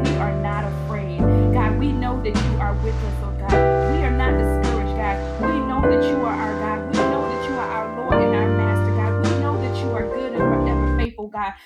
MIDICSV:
0, 0, Header, 1, 5, 480
1, 0, Start_track
1, 0, Key_signature, 0, "major"
1, 0, Tempo, 1149425
1, 1457, Time_signature, 4, 2, 24, 8
1, 4615, End_track
2, 0, Start_track
2, 0, Title_t, "Grand piano"
2, 0, Program_c, 0, 0
2, 0, Control_c, 0, 64, 127
2, 0, Note_on_c, 0, 53, 38
2, 0, Note_on_c, 0, 55, 36
2, 0, Note_on_c, 0, 60, 36
2, 0, Note_on_c, 0, 65, 46
2, 0, Note_on_c, 0, 67, 43
2, 0, Note_on_c, 0, 72, 52
2, 0, Note_on_c, 0, 73, 48
2, 0, Note_on_c, 0, 74, 60
2, 0, Note_on_c, 0, 76, 43
2, 487, Note_off_c, 0, 53, 0
2, 490, Note_off_c, 0, 74, 0
2, 491, Note_off_c, 0, 72, 0
2, 493, Note_off_c, 0, 65, 0
2, 493, Note_off_c, 0, 67, 0
2, 493, Note_on_c, 0, 53, 46
2, 498, Note_off_c, 0, 55, 0
2, 499, Note_on_c, 0, 57, 41
2, 505, Control_c, 0, 64, 0
2, 506, Note_off_c, 0, 60, 0
2, 507, Note_on_c, 0, 59, 39
2, 509, Note_off_c, 0, 73, 0
2, 512, Note_on_c, 0, 62, 50
2, 513, Note_off_c, 0, 76, 0
2, 580, Control_c, 0, 64, 127
2, 1455, Note_off_c, 0, 53, 0
2, 1457, Note_off_c, 0, 57, 0
2, 1461, Note_off_c, 0, 59, 0
2, 1463, Control_c, 0, 64, 0
2, 1464, Note_off_c, 0, 62, 0
2, 1469, Note_on_c, 0, 67, 92
2, 1478, Note_on_c, 0, 64, 68
2, 1478, Note_on_c, 0, 71, 68
2, 1525, Control_c, 0, 64, 127
2, 1777, Note_on_c, 0, 52, 42
2, 1779, Note_on_c, 0, 55, 41
2, 1784, Note_on_c, 0, 62, 44
2, 1926, Note_off_c, 0, 67, 0
2, 2251, Note_on_c, 0, 57, 37
2, 2257, Note_on_c, 0, 60, 33
2, 2258, Note_off_c, 0, 64, 0
2, 2264, Note_on_c, 0, 64, 37
2, 2268, Note_on_c, 0, 72, 69
2, 2409, Note_off_c, 0, 71, 0
2, 2428, Note_off_c, 0, 72, 0
2, 2430, Note_off_c, 0, 64, 0
2, 2431, Note_off_c, 0, 62, 0
2, 2435, Note_on_c, 0, 71, 72
2, 2436, Note_on_c, 0, 64, 49
2, 2437, Note_on_c, 0, 62, 55
2, 2912, Note_on_c, 0, 72, 74
2, 2914, Note_off_c, 0, 64, 0
2, 2918, Note_on_c, 0, 67, 56
2, 2919, Note_off_c, 0, 71, 0
2, 2920, Note_on_c, 0, 64, 56
2, 3362, Note_on_c, 0, 53, 37
2, 3369, Note_off_c, 0, 62, 0
2, 3370, Note_off_c, 0, 67, 0
2, 3371, Note_off_c, 0, 64, 0
2, 3372, Note_off_c, 0, 55, 0
2, 3374, Note_off_c, 0, 57, 0
2, 3376, Note_off_c, 0, 52, 0
2, 3377, Note_off_c, 0, 60, 0
2, 3378, Note_on_c, 0, 55, 34
2, 3381, Control_c, 0, 64, 0
2, 3391, Note_on_c, 0, 74, 87
2, 3392, Note_on_c, 0, 58, 34
2, 3394, Note_on_c, 0, 70, 69
2, 3397, Note_on_c, 0, 65, 66
2, 3398, Note_off_c, 0, 72, 0
2, 3407, Note_on_c, 0, 62, 41
2, 3442, Control_c, 0, 64, 127
2, 3856, Note_off_c, 0, 65, 0
2, 3863, Note_on_c, 0, 65, 39
2, 3983, Note_on_c, 0, 67, 42
2, 4080, Note_off_c, 0, 65, 0
2, 4095, Note_off_c, 0, 70, 0
2, 4101, Note_on_c, 0, 70, 40
2, 4182, Note_off_c, 0, 67, 0
2, 4222, Note_on_c, 0, 72, 43
2, 4247, Note_off_c, 0, 70, 0
2, 4321, Note_on_c, 0, 52, 45
2, 4321, Note_on_c, 0, 71, 47
2, 4327, Note_off_c, 0, 53, 0
2, 4328, Note_off_c, 0, 55, 0
2, 4334, Note_on_c, 0, 55, 40
2, 4336, Note_off_c, 0, 72, 0
2, 4337, Note_off_c, 0, 71, 0
2, 4340, Control_c, 0, 64, 0
2, 4342, Note_on_c, 0, 72, 67
2, 4343, Note_off_c, 0, 58, 0
2, 4348, Note_on_c, 0, 64, 48
2, 4350, Note_off_c, 0, 62, 0
2, 4350, Note_off_c, 0, 74, 0
2, 4351, Note_on_c, 0, 67, 47
2, 4352, Note_on_c, 0, 58, 40
2, 4364, Note_on_c, 0, 62, 49
2, 4418, Control_c, 0, 64, 127
2, 4615, Note_off_c, 0, 52, 0
2, 4615, Note_off_c, 0, 55, 0
2, 4615, Note_off_c, 0, 58, 0
2, 4615, Note_off_c, 0, 62, 0
2, 4615, Note_off_c, 0, 64, 0
2, 4615, Note_off_c, 0, 67, 0
2, 4615, Note_off_c, 0, 72, 0
2, 4615, End_track
3, 0, Start_track
3, 0, Title_t, "Upright bass"
3, 0, Program_c, 1, 32
3, 0, Note_on_c, 1, 38, 69
3, 484, Note_off_c, 1, 38, 0
3, 498, Note_on_c, 1, 31, 67
3, 961, Note_off_c, 1, 31, 0
3, 978, Note_on_c, 1, 35, 59
3, 1441, Note_off_c, 1, 35, 0
3, 1459, Note_on_c, 1, 36, 72
3, 2400, Note_off_c, 1, 36, 0
3, 2415, Note_on_c, 1, 40, 68
3, 3358, Note_off_c, 1, 40, 0
3, 3382, Note_on_c, 1, 43, 72
3, 4158, Note_off_c, 1, 43, 0
3, 4338, Note_on_c, 1, 36, 69
3, 4615, Note_off_c, 1, 36, 0
3, 4615, End_track
4, 0, Start_track
4, 0, Title_t, "Muted upright bass strokes"
4, 4174, Note_on_c, 9, 29, 33
4, 4215, Note_off_c, 9, 29, 0
4, 4615, End_track
5, 0, Start_track
5, 0, Title_t, "Drums"
5, 18, Note_on_c, 9, 25, 32
5, 18, Note_on_c, 9, 38, 40
5, 18, Note_on_c, 9, 44, 42
5, 60, Note_off_c, 9, 38, 0
5, 60, Note_off_c, 9, 44, 0
5, 499, Note_off_c, 9, 25, 0
5, 499, Note_on_c, 9, 25, 28
5, 978, Note_off_c, 9, 25, 0
5, 978, Note_on_c, 9, 25, 35
5, 978, Note_on_c, 9, 38, 37
5, 978, Note_on_c, 9, 44, 46
5, 1020, Note_off_c, 9, 38, 0
5, 1020, Note_off_c, 9, 44, 0
5, 1455, Note_off_c, 9, 25, 0
5, 1455, Note_on_c, 9, 25, 28
5, 1455, Note_on_c, 9, 38, 23
5, 1497, Note_off_c, 9, 38, 0
5, 1935, Note_off_c, 9, 25, 0
5, 1935, Note_on_c, 9, 25, 30
5, 1935, Note_on_c, 9, 38, 37
5, 1935, Note_on_c, 9, 44, 46
5, 1976, Note_off_c, 9, 38, 0
5, 1976, Note_off_c, 9, 44, 0
5, 2414, Note_off_c, 9, 25, 0
5, 2414, Note_on_c, 9, 25, 31
5, 2895, Note_off_c, 9, 25, 0
5, 2895, Note_on_c, 9, 25, 30
5, 2895, Note_on_c, 9, 38, 39
5, 2895, Note_on_c, 9, 44, 45
5, 2937, Note_off_c, 9, 38, 0
5, 2937, Note_off_c, 9, 44, 0
5, 3375, Note_off_c, 9, 25, 0
5, 3375, Note_on_c, 9, 25, 27
5, 3857, Note_off_c, 9, 25, 0
5, 3857, Note_on_c, 9, 25, 32
5, 3857, Note_on_c, 9, 38, 39
5, 3857, Note_on_c, 9, 44, 42
5, 3899, Note_off_c, 9, 38, 0
5, 3899, Note_off_c, 9, 44, 0
5, 4336, Note_off_c, 9, 25, 0
5, 4336, Note_on_c, 9, 25, 32
5, 4615, Note_off_c, 9, 25, 0
5, 4615, End_track
0, 0, End_of_file